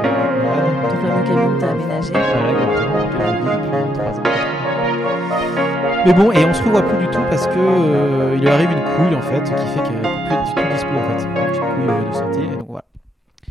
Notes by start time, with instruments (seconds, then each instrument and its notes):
Already playing: analog synth pad F3 F4
0.04 bassoon A#2, analog synth pad C#3 A#3 C5, grand piano C4 C#4 F4 A#4, analog synth lead C#5
0.17 bassoon A#2
0.30 analog synth lead C5
0.43 bassoon A#2
0.56 bassoon A#2
0.83 bassoon A#2, analog synth lead A#4
1.09 bassoon A#2, analog synth lead A#4
1.35 bassoon A#3
1.62 bassoon C#3
1.88 bassoon A#2
2.14 bassoon G#2, analog synth pad C#3 D#3 G#3 D#4 G#4, grand piano C#4 D#4 G#4 C#5, analog synth lead C5, analog polysynth C#5
2.28 bassoon G#2
2.41 analog synth lead A#4
2.54 bassoon G#2, analog polysynth D#5
2.67 bassoon G#2, analog synth lead G#4, analog polysynth F5
2.93 bassoon G#2, analog synth lead F4, analog polysynth D#5
3.20 bassoon G#2, analog polysynth F5
3.46 bassoon G#3, analog polysynth F5
3.72 bassoon C#3
3.99 bassoon G#2
4.25 bassoon A#2, analog synth pad F3 A#3 F4 A#4, grand piano C#4 F4 A#4 C#5, analog polysynth D#5
4.38 bassoon A#2
4.64 bassoon A#2, analog polysynth C#5
4.77 bassoon A#2, analog polysynth A#4
5.04 bassoon A#2, analog polysynth C#5
5.30 bassoon A#2, analog polysynth D#5
5.57 grand piano C#4 F4 A#4 C#5, analog polysynth C#5
5.83 bassoon C#3, analog polysynth F5
6.09 bassoon A#2
6.35 bassoon F2, analog synth pad C3 G#3 F4 G#4, grand piano C4 F4 G#4 C5, analog synth lead C5
6.49 bassoon F2
6.62 analog synth lead A#4
6.75 bassoon F2
6.88 bassoon F2, analog synth lead C5
7.14 bassoon F2, analog synth lead C5
7.41 bassoon F2
7.67 bassoon F3
7.93 bassoon G#2
8.20 bassoon F2
8.46 bassoon C#3, analog synth pad C#3 D#4, grand piano D#4 F4 G#4 C#5
8.59 bassoon C#3
8.85 bassoon C#3
8.99 bassoon C#3
9.25 bassoon C#3
9.51 bassoon C#3
9.78 bassoon C#4
10.04 bassoon F3, grand piano F5
10.30 bassoon C#3, grand piano G#5
10.56 analog synth pad G#2 C#3 F3 C#4 F4, bassoon A#2, grand piano C#4 F4 G#4 C#5
10.70 bassoon A#2
10.96 bassoon A#2
11.09 bassoon A#2
11.35 bassoon A#2, analog synth lead C#5
11.62 bassoon A#2, analog synth lead A#4
11.88 bassoon A#3, analog synth lead G#4
12.14 bassoon C#3, analog synth lead A#4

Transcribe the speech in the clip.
euh, être nomade. Donc, Ton fameux coup, camion que t'as aménagé. Voilà, exactement, dans lequel je vis depuis 3 ans, 4 ans maintenant. Mais bon, et on se revoit plus du tout parce que euh, il lui arrive une couille en fait qui fait qu'elle peut plus être du tout dispo en fait, une petite couille euh, de santé. Et donc voilà.